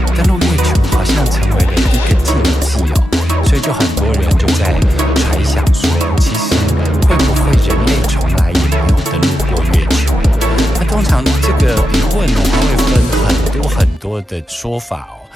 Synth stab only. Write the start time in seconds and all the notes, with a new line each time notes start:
0.58 D#4 F#4 B4
0.92 D#4 F#4 B4
2.28 D#4 E4 C#5
3.29 D#4 E4 C#5
3.63 D#4 E4 C#5
4.99 D#4 E4 C#5
6.01 D#4 E4 C#5
6.35 D#4 E4 C#5
7.11 D#4 E4 C#5
7.36 D#4 E4 C#5
7.70 E4 A4 C#5
8.72 E4 A4 C#5
9.06 E4 A4 C#5
10.41 E4 A4 C#5
11.43 E4 A4 C#5
11.77 E4 A4 C#5
12.53 E4 A4 C#5
12.79 E4 A4 C#5
13.13 D#4 G#4 B4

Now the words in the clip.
登陆月球好像成为了一个禁忌哦，所以就很多人就在揣想说，其实会不会人类从来也没有登陆过月球哦？那通常这个疑问呢，它会分很多很多的说法。